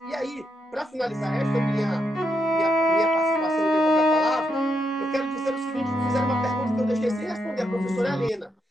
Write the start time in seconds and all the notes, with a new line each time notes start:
Already playing: B3
1.03 C#3 G#3
2.16 F#4
2.22 E4
3.35 D#4
4.52 C#4
5.76 G#2 B3
6.63 A3
7.08 G#3
7.57 F#3
8.07 C#3